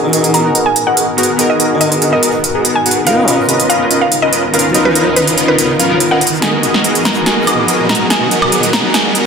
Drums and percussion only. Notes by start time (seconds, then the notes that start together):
0.13 closed hi-hat
0.24 closed hi-hat
0.34 closed hi-hat
0.55 closed hi-hat
0.76 closed hi-hat
0.97 closed hi-hat
1.18 closed hi-hat
1.23 closed hi-hat
1.39 closed hi-hat
1.60 closed hi-hat
1.81 closed hi-hat
1.92 closed hi-hat
2.02 closed hi-hat
2.23 closed hi-hat
2.44 closed hi-hat
2.65 closed hi-hat
2.86 closed hi-hat
2.91 closed hi-hat
3.07 closed hi-hat
3.28 closed hi-hat
3.49 closed hi-hat
3.60 closed hi-hat
3.70 closed hi-hat
3.91 closed hi-hat
4.12 closed hi-hat
4.33 closed hi-hat
4.54 closed hi-hat
4.59 closed hi-hat
4.74 closed hi-hat
4.95 closed hi-hat
5.16 closed hi-hat
5.27 closed hi-hat
5.38 closed hi-hat
5.58 closed hi-hat
5.80 closed hi-hat
6.00 closed hi-hat
6.21 closed hi-hat
6.27 closed hi-hat
6.42 snare, closed hi-hat
6.63 closed hi-hat
6.74 snare
6.84 closed hi-hat
6.95 closed hi-hat
7.05 snare, closed hi-hat
7.26 snare, closed hi-hat
7.47 closed hi-hat, high woodblock
7.68 closed hi-hat
7.89 snare, closed hi-hat
7.95 closed hi-hat
8.10 snare, closed hi-hat
8.31 closed hi-hat
8.42 high woodblock
8.52 closed hi-hat
8.63 closed hi-hat
8.73 snare, closed hi-hat
8.94 snare, closed hi-hat
9.15 closed hi-hat